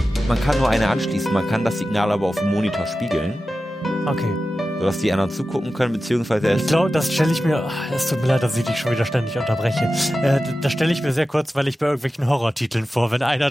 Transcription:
Already playing: G1 B2 F3 G3 D4 G4 B4
0.15 snare, closed hi-hat
0.36 snare
0.52 C5, snare, closed hi-hat, open hi-hat
0.65 closed hi-hat
0.73 snare
0.77 closed hi-hat
0.85 E3 G3
0.92 C4 G4
1.26 B4
2.37 D5
2.67 D#5
2.74 E5
3.11 D5
3.48 C5
3.81 E3 G3 B4
3.86 B3 D4
3.91 G4
4.59 D5
6.41 D3 F#3 C5
6.45 A3 C4
6.50 F#4
7.18 B4
7.92 C5
8.29 D5
8.67 E5
8.87 D5
9.40 E5
9.74 D3 F3 F5
9.79 G3 B3
9.83 F4
10.14 E5

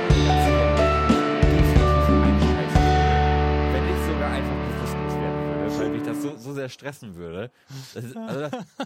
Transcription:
Already playing: F3 A3 C4 F4 A4 F5
0.09 D2 D3 A3 D4 F#4 A4, kick, crash
0.14 D4
0.29 F#5
0.43 D3 A3 D4 F#4 A4 D5
0.77 D4 F#4 A4 E5, ride
1.09 D3 A3 D4 F#4 A4, snare, ride
1.42 D2 D3 D4 F#4 A4, kick, ride
1.59 D2, kick
1.75 D2 D3 A3 D4 F#4 A4, kick, snare
1.80 D5
2.08 D4 F#4 A4, high tom
2.25 high tom
2.42 D3 A3 D4 F#4 A4, mid tom
2.70 D3
2.75 D2 D3 F#3 A3 D4 F#4 A4 F#5, kick, crash
2.79 D4 F#4
2.86 A4

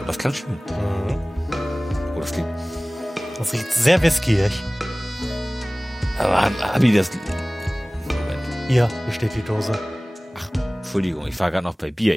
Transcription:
Already playing: B2 A3 B3 D#4 A4 D#5
0.29 cross-stick, shaker
0.66 E2 E3 B3 G4 G#4, closed hi-hat
0.70 D#5
0.75 G#4
1.09 kick, shaker
1.36 D#2
1.48 D2 D3 A3 C4 F4, cross-stick, closed hi-hat
1.53 D5
1.89 D3 C4 F4, kick
1.94 D5, shaker
2.30 E2 E3 B3 E4 G#4 D#5, closed hi-hat
2.35 D#5
2.73 D#2, closed hi-hat, shaker
2.96 B3 E4 G#4
3.02 D#5
3.16 cross-stick, closed hi-hat
3.58 C#5, shaker
3.95 B1 B2 F#3 B3 B4, kick, closed hi-hat
3.99 B4 D#5
4.38 shaker
4.65 A#1
4.81 B4, cross-stick, closed hi-hat
5.19 B1 B2 A3 B3 D#4 A4
5.23 C#5, closed hi-hat, shaker
5.30 D#5
5.61 F#4, closed hi-hat
6.02 B1, kick, closed hi-hat, shaker
6.26 B2 A3 B3
6.31 B4
6.45 G#4, cross-stick, closed hi-hat
6.87 F#4, cross-stick, shaker
7.24 E2 E3 B3 G#4, closed hi-hat
7.29 C#5 D#5
7.67 kick, shaker
7.93 D#2
8.06 D3 A3 C4 F4
8.10 D2 B4 D5, cross-stick, closed hi-hat
8.47 D3 C4 F4, closed hi-hat, shaker
8.52 F5
8.88 E2 E3 B3 E4 G#4 D#5, closed hi-hat
8.92 B3 G#4 D#5
9.30 D#2, closed hi-hat, shaker
9.54 B3 E4 G#4
9.59 D5
9.65 D#5
9.73 cross-stick, closed hi-hat
10.16 shaker
10.52 B1 B2 B3 A#4, kick, closed hi-hat
10.57 D#5
10.95 shaker
11.22 A#1

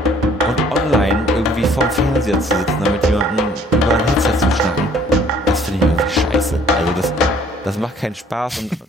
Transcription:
0.05 cowbell, djembe slap, djembe tone
0.23 bombo low, djembe tone, low conga
0.40 bombo rim, cowbell, djembe slap, high conga
0.58 bombo rim, djembe slap, high conga
0.75 cowbell, djembe slap, djembe tone, high conga
0.93 bombo low, cowbell, djembe tone, djembe bass, low conga
1.11 bombo rim, djembe slap, djembe tone
1.28 bombo rim, cowbell, djembe slap, djembe tone, high conga
1.46 djembe slap
1.63 bombo low, cowbell, high conga, low conga
1.81 bombo rim, cowbell, djembe slap, djembe tone
1.98 djembe slap, djembe tone, djembe bass
2.15 cowbell, djembe slap, djembe tone
2.33 djembe tone, low conga
2.51 bombo rim, cowbell, djembe slap, high conga
2.68 bombo rim, djembe slap, high conga
2.85 cowbell, djembe slap, djembe tone
3.03 bombo low, cowbell, low conga, djembe bass, shekere
3.21 bombo rim, djembe slap
3.38 bombo rim, cowbell, djembe slap, high conga
3.56 shekere
3.72 bombo low, cowbell, high conga, djembe tone, low conga
3.81 djembe slap
3.90 bombo rim, cowbell, djembe tone
3.99 djembe slap
4.07 djembe slap, djembe bass, shekere
4.17 djembe tone
4.25 cowbell, djembe slap
4.33 djembe tone
4.42 bombo low, djembe slap, low conga
4.51 djembe slap
4.60 bombo rim, cowbell, high conga, shekere
4.77 bombo rim, djembe slap, high conga
4.95 cowbell, high conga, djembe tone
5.12 bombo low, cowbell, djembe slap, djembe tone, djembe bass, low conga, shekere
5.29 bombo rim, shekere
5.47 bombo rim, cowbell, djembe slap, high conga, djembe tone
5.64 bombo rim, shekere
5.81 bombo rim, bombo low, cowbell, high conga, djembe tone, low conga
5.98 bombo rim, cowbell, djembe slap, high conga, djembe tone
6.17 djembe slap, djembe tone, djembe bass, shekere
6.34 cowbell, djembe tone
6.51 bombo low, low conga
6.69 bombo rim, cowbell, djembe slap, low conga, shekere
6.70 djembe slap
6.86 bombo rim, djembe slap, high conga, shekere
7.03 bombo rim, cowbell, high conga, djembe tone
7.20 bombo low, cowbell, djembe slap, djembe bass, low conga, shekere

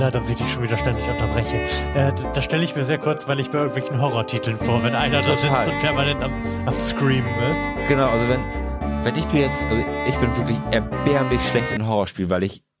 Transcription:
Already playing: G2 A#3 D4 G4 A#4 C5 D5 G5 A#5 D6
0.13 C2 A#3 D4 G4 A#4 D5
0.39 D2 D3 A3 C4 D4 F#4 A4 F#5 D6
0.65 A3 D4 F#4 A4
0.79 D2
0.92 D2 A3 C4 D4 F#4 C5
1.18 D2 A3 D4 F#4 A4
1.32 C4
1.44 D2 A3 D4 F#4 A4
1.71 D2 A3 C4 D4 F#4 A4
1.97 F#2 A3 D4 F#4 A4
2.23 A#1 A3 D4 F#4 C5
2.50 C3 C4 D4 D#4 G4 C5 D#5 G5 D#6
2.76 C4 D#4 G4 C5
3.02 A#3 C4 D#4 G4 C5
3.29 C4 D#4 G4 C5
3.42 C4
3.55 C4 D4 D#4 G4 C5
3.81 C4 D#4 G4 C5
4.08 C4 D#4 G4 A4
4.34 C4 D#4 G4 C5
4.60 G1 G2 A#3 D4 G4 A#4 D5 G5 D6
4.86 A#3 D4 G4 A#4 D5
5.00 G1 C4
5.13 G1 A#3 D4 G4 A#4 D5
5.26 A#3
5.39 G1 A#3 D4 G4 A#4 D5
5.52 C4
5.65 G1 A#3 D4 G4 A#4 D5
5.92 G1 A#3 C4 D4 G4 A#4 C5
6.18 G1 A#3 D4 G4 A#4 D5
6.44 F#1 A#3 D4 G4 A#4 D5
6.70 G1 G2 A#3 D4 G4 A#4 C5 F#5
6.97 A#3 D4 G4 A#4 D5
7.10 G1 C4
7.23 G1 A#3 D4 G4 A#4 D5
7.36 A#3
7.49 G1 A#3 D4 G4 A#4 D5
7.62 C4
7.76 G1 A#3 D4 G4 A#4 C5
8.02 G1 A#3 D4 G4 A#4 D5
8.28 G1 A#3 D4 G4 A#4 C5
8.54 C2 A#3 D4 G4 A#4 D5
8.81 D2 D3 A3 D4 F#4 A4 D5 F#5
9.07 A3 D4 F#4 A4 D5
9.20 D2 C4
9.34 D2 A3 D4 F#4 A4 D5
9.47 C4
9.60 D2 A3 D4 F#4 A4 C5
9.74 D4
9.86 D2 A3 D4 F#4 A4 D5
10.12 D2 A3 C4 D4 F#4 A4 D5
10.39 D2 A3 D4 F#4 A4 D5
10.65 A#1 A3 D4 F#4 A4 D5
10.91 C2 C3 C4 D4 D#4 G4 C5 D#5 G5 D#6
11.17 C4 D#4 G4 C5 D#5
11.31 C2 C4
11.44 C2 C4 D#4 G4 C5 F#5
11.58 A#3
11.70 C2 C4 D#4 G4 C5 D#5

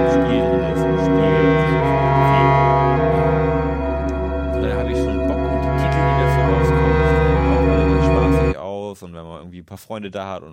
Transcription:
Already playing: C#2 C#3 E3 C#4 F#4 B4 E5
0.64 D#3
1.81 C#3
2.96 D#3
5.28 C#3
6.46 D#3
7.34 E3
7.62 D#3

